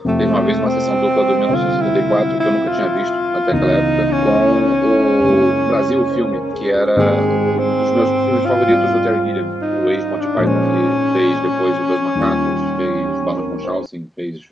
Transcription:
Already playing: grand piano A#4
0.05 grand piano F2 C3 F3 A3 G4, alto saxophone A3
0.67 alto saxophone C4
1.49 grand piano C3 D3 G3 A4
1.55 alto saxophone F4
1.81 alto saxophone E4
2.40 alto saxophone E4
2.68 alto saxophone F4
3.52 grand piano C#2 C#3 E3 B3 D#4, alto saxophone D#4
4.12 alto saxophone C#4
5.20 grand piano F#2 C#3
5.25 grand piano G#3 A#3
5.30 grand piano E4
6.11 grand piano C5
6.32 grand piano A#4
6.53 grand piano G#4
6.75 grand piano F#4
6.96 grand piano G#2 D#3 A#3 C4 G4, alto saxophone G#3
7.58 alto saxophone C4
8.45 alto saxophone F4
8.68 grand piano G3 C4 D5
9.62 alto saxophone D#4
10.20 alto saxophone D4
10.37 grand piano A#2 F3
10.42 grand piano G#3 C5, alto saxophone C#4
10.47 grand piano C#4
12.15 grand piano D#2 D#3 G3 C#4
12.20 grand piano F4
13.06 grand piano G4
13.36 grand piano A#4
13.65 grand piano C5

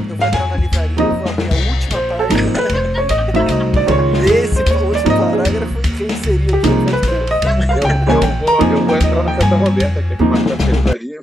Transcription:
Already playing: upright bass G#2
0.19 grand piano F5, snare
0.32 upright bass F2, grand piano G#5, kick, snare, ride
0.58 kick
0.72 upright bass D#2, kick, hi-hat pedal, ride
0.96 grand piano C3 F3 A#3 D#4 D#5, ride
1.10 upright bass F2
1.25 snare
1.38 snare
1.51 upright bass C2, kick, crash
1.90 upright bass A#1, kick, hi-hat pedal, ride
1.94 grand piano C5
2.19 grand piano A4
2.29 upright bass G#1, grand piano C3 F3 A#3 D#4, kick, hi-hat pedal, ride
2.34 grand piano A#4
2.54 muted upright bass stroke, snare, ride
2.58 grand piano B4
2.69 upright bass F1, grand piano C5, kick, ride
2.98 grand piano C#5
3.09 upright bass A1, grand piano D#5, kick, hi-hat pedal, ride
3.34 grand piano F#3 A3 C4 D#4 E5, ride
3.48 upright bass C2, grand piano D#5, kick, hi-hat pedal, ride
3.74 grand piano D5, kick, ride
3.87 upright bass C#2, grand piano D#3 G#3 C#4 F4, kick, ride
3.91 grand piano C#5
4.13 grand piano F4, snare
4.26 upright bass F2, grand piano G#4, kick, snare, hi-hat pedal, ride
4.52 grand piano C5, kick
4.66 upright bass D#2, kick, hi-hat pedal, ride
4.71 grand piano C#5
4.92 grand piano D5, snare
5.05 upright bass G#2, grand piano C3 F3 A#3 D#4, kick, ride
5.10 grand piano D#5
5.33 grand piano G#4
5.45 upright bass F2, kick, hi-hat pedal, ride
5.57 upright bass D#2
5.70 upright bass C2
5.84 upright bass D#2, kick, hi-hat pedal, ride
6.09 snare, ride
6.23 upright bass C#2, kick, ride
6.49 ride
6.53 grand piano G4
6.63 upright bass C2, grand piano C3 F3 A#3 D#4 G4, kick, hi-hat pedal, ride
6.68 grand piano G#4
6.88 snare, ride
6.93 grand piano B4
7.02 upright bass A#1, kick, hi-hat pedal, ride
7.08 grand piano C5
7.27 grand piano D#5, ride
7.42 upright bass C2, kick, ride
7.47 grand piano E5
7.69 grand piano F5
7.81 upright bass C#2, grand piano G5, kick, ride
8.07 grand piano E3 G3 A#3 C#4 G#5, snare
8.21 upright bass A#1, grand piano G5, kick, hi-hat pedal, ride
8.46 grand piano A#5, muted upright bass stroke, ride
8.58 upright bass F2, grand piano C3 F3 A#3 D#4 G#5, kick, ride
8.74 snare
8.87 grand piano G5, snare
9.00 upright bass D#2, grand piano D#5, kick, hi-hat pedal, ride
9.28 grand piano G5
9.40 upright bass G2, grand piano G#5, kick, hi-hat pedal, ride
9.66 ride
9.80 upright bass F2, kick, ride
10.19 upright bass D#2, grand piano C3 F3 A#3 D#4
10.34 snare
10.46 snare
10.59 upright bass C2, snare, hi-hat pedal
10.72 snare
10.86 snare

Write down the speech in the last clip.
Eu vou entrar na livraria, vou abrir a última página, ler esse último parágrafo e reinserir aqui no podcast. Eu, eu, vou, eu vou entrar na casa da Roberta, que é aqui mais perto que a livraria.